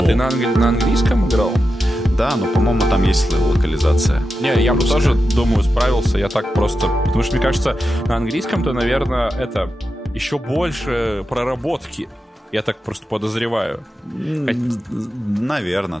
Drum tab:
RD |-x-x-x-x|-x-x-x-x|-x-x-x-x|--------|
HH |-o-o-o-o|-o-o-o-o|-o-o-o-o|-o-o-o-o|
BD |o-o-o-o-|o-o-o-o-|o-o-o-o-|o-o-o-o-|

RD |--------|--------|--------|
HH |-o-o-o-o|-o-o-o-o|-o-o-o--|
BD |o-o-o-o-|o-o-o-o-|o-o-o-o-|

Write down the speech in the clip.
А ты на, англи... на английском играл? Да, но, по-моему, там есть локализация. Не, я русская. бы тоже, думаю, справился. Я так просто... Потому что, мне кажется, на английском-то, наверное, это еще больше проработки. Я так просто подозреваю. Наверное.